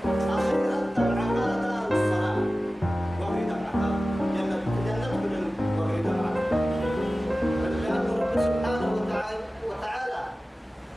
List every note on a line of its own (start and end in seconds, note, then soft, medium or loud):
0.04 0.44 D#2 medium
0.04 0.44 G3 medium
0.04 0.37 G4 medium
0.04 0.94 A#4 medium
0.04 0.34 C#5 medium
0.38 0.99 G4 medium
0.38 1.00 C5 medium
0.51 0.83 G3 medium
0.51 0.83 C#4 medium
0.51 0.83 D#4 medium
0.97 1.37 A#1 medium
0.97 1.37 A#2 medium
0.97 1.30 G4 medium
0.97 1.28 A#4 medium
0.97 1.06 C#5 medium
1.29 1.42 C#4 soft
1.29 1.87 G4 soft
1.29 1.71 A#4 medium
1.43 1.75 G3 medium
1.43 1.75 C#4 soft
1.43 1.75 D#4 medium
1.89 2.29 G#2 medium
1.89 3.26 D#4 medium
1.89 2.34 F#4 medium
1.89 3.71 C5 loud
2.35 2.67 G#3 medium
2.35 2.67 C4 medium
2.35 2.68 F#4 medium
2.82 3.22 F2 medium
3.27 3.60 F#3 medium
3.27 3.60 A3 soft
3.27 3.60 D#4 soft
3.27 3.60 F4 medium
3.74 4.14 D#2 medium
3.74 4.14 G3 medium
4.19 4.52 G3 medium
4.19 4.52 C#4 medium
4.19 4.52 D#4 medium
4.66 5.06 A#1 medium
5.11 5.44 G3 soft
5.11 5.44 C#4 soft
5.11 5.44 D#4 medium
5.58 5.98 G#2 medium
5.58 5.98 C4 medium
6.04 6.36 F#3 medium
6.04 6.37 G#3 medium
6.04 6.37 C4 medium
6.31 6.34 B4 medium
6.36 6.50 C5 medium
6.51 6.91 D#2 medium
6.51 6.90 D#3 medium
6.51 6.81 D#5 medium
6.82 7.24 B4 medium
6.97 7.29 F#3 soft
6.97 7.29 G#3 medium
6.97 7.29 C4 medium
7.26 7.28 B4 medium
7.30 7.86 C5 medium
7.42 7.82 D#2 medium
7.42 7.82 D#3 medium
7.88 8.20 F#3 medium
7.88 8.21 G#3 soft
7.88 8.21 C4 medium
8.17 8.19 B4 medium
8.21 8.35 C5 medium
8.34 8.74 D#2 medium
8.34 8.66 D#5 medium
8.67 9.09 B4 medium
8.80 9.12 F#3 medium
8.80 9.13 G#3 soft
8.80 9.13 C4 medium
9.14 9.22 C5 medium